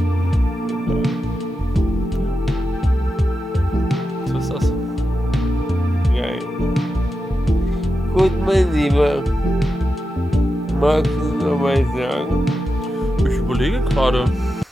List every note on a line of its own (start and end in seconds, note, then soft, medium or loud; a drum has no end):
0.00 0.34 F2 loud
0.00 0.83 F3 medium
0.00 0.83 A#3 medium
0.00 1.73 A#3 medium
0.00 0.84 D4 medium
0.00 0.84 A4 loud
0.00 1.73 A5 medium
0.00 1.73 D6 medium
0.33 0.46 A#1 loud
0.33 kick loud
0.33 closed hi-hat medium
0.69 closed hi-hat medium
0.86 1.00 F1 medium
0.86 1.71 F3 medium
0.86 1.72 A#3 medium
0.86 1.72 D4 medium
0.86 1.73 A4 medium
1.05 snare loud
1.05 closed hi-hat medium
1.23 1.35 A#1 medium
1.23 closed hi-hat soft
1.40 closed hi-hat medium
1.59 2.04 F1 medium
1.75 3.68 F3 medium
1.75 3.69 A3 medium
1.75 3.69 E4 medium
1.75 3.70 G4 loud
1.75 4.59 A4 medium
1.75 4.59 G5 medium
1.75 4.59 E6 medium
1.75 kick loud
1.75 closed hi-hat medium
2.12 2.75 F1 medium
2.12 closed hi-hat medium
2.48 snare loud
2.48 closed hi-hat medium
2.83 3.09 C2 loud
2.83 kick loud
2.83 closed hi-hat medium
3.19 kick loud
3.19 closed hi-hat medium
3.54 3.68 F2 medium
3.54 kick medium
3.54 closed hi-hat medium
3.72 3.85 C2 medium
3.72 4.57 F3 medium
3.72 4.58 A3 medium
3.72 4.58 E4 medium
3.72 4.59 G4 loud
3.91 snare loud
3.91 closed hi-hat medium
4.09 closed hi-hat soft
4.26 4.52 C2 loud
4.26 closed hi-hat medium
4.61 4.75 A#1 loud
4.61 6.54 F3 medium
4.61 6.55 A#3 medium
4.61 7.45 A#3 medium
4.61 6.55 D4 medium
4.61 6.55 A4 loud
4.61 7.45 A5 medium
4.61 7.45 D6 medium
4.61 kick loud
4.61 closed hi-hat medium
4.98 5.61 A#1 medium
4.98 closed hi-hat medium
5.33 snare loud
5.33 closed hi-hat medium
5.69 6.06 F2 loud
5.69 closed hi-hat medium
6.05 6.18 A#1 loud
6.05 kick loud
6.05 closed hi-hat medium
6.41 closed hi-hat medium
6.58 6.71 F1 medium
6.58 7.43 F3 medium
6.58 7.44 A#3 medium
6.58 7.44 D4 medium
6.58 7.45 A4 medium
6.76 snare loud
6.76 closed hi-hat medium
6.95 7.07 A#1 medium
6.95 closed hi-hat soft
7.12 closed hi-hat medium
7.30 7.75 F1 medium
7.46 9.40 F3 medium
7.46 9.40 A3 medium
7.46 9.41 E4 medium
7.46 9.41 G4 loud
7.46 10.30 A4 medium
7.46 10.30 G5 medium
7.46 10.30 E6 medium
7.46 kick loud
7.46 closed hi-hat medium
7.83 8.47 F1 medium
7.83 closed hi-hat medium
8.19 snare loud
8.19 closed hi-hat medium
8.54 8.80 C2 loud
8.54 kick loud
8.54 closed hi-hat medium
8.90 kick loud
8.90 closed hi-hat medium
9.26 9.72 F1 medium
9.26 kick medium
9.26 closed hi-hat medium
9.44 10.29 F3 medium
9.44 10.29 A3 medium
9.44 10.29 E4 medium
9.44 10.30 G4 loud
9.62 snare loud
9.62 closed hi-hat medium
9.81 9.93 C2 medium
9.81 closed hi-hat soft
9.97 closed hi-hat medium
10.16 10.28 F2 medium
10.32 10.46 A#1 loud
10.32 12.26 F3 medium
10.32 12.26 A#3 medium
10.32 13.16 A#3 medium
10.32 12.27 D4 medium
10.32 12.27 A4 loud
10.32 13.16 A5 medium
10.32 13.16 D6 medium
10.32 kick loud
10.32 closed hi-hat medium
10.68 11.32 A#1 medium
10.68 closed hi-hat medium
11.05 snare loud
11.05 closed hi-hat medium
11.40 11.77 F2 loud
11.40 closed hi-hat medium
11.76 11.89 A#1 loud
11.76 kick loud
11.76 closed hi-hat medium
12.12 closed hi-hat medium
12.29 12.42 F1 medium
12.29 13.14 F3 medium
12.29 13.14 A#3 medium
12.29 13.15 D4 medium
12.29 13.16 A4 loud
12.47 snare loud
12.47 closed hi-hat medium
12.66 12.78 A#1 medium
12.66 closed hi-hat soft
12.84 closed hi-hat medium
13.02 13.47 F1 medium
13.17 14.63 F3 medium
13.17 14.63 A3 medium
13.17 14.63 E4 medium
13.17 14.63 G4 loud
13.17 14.63 A4 medium
13.17 14.63 G5 medium
13.17 14.63 E6 medium
13.17 kick loud
13.17 closed hi-hat medium
13.54 14.18 F1 medium
13.54 closed hi-hat medium
13.91 snare loud
13.91 closed hi-hat medium
14.26 14.52 C2 loud
14.26 kick loud
14.26 closed hi-hat medium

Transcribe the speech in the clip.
gemacht. So ist das. Geil. Gut, mein Lieber. Magst du noch was sagen? Ich überlege gerade,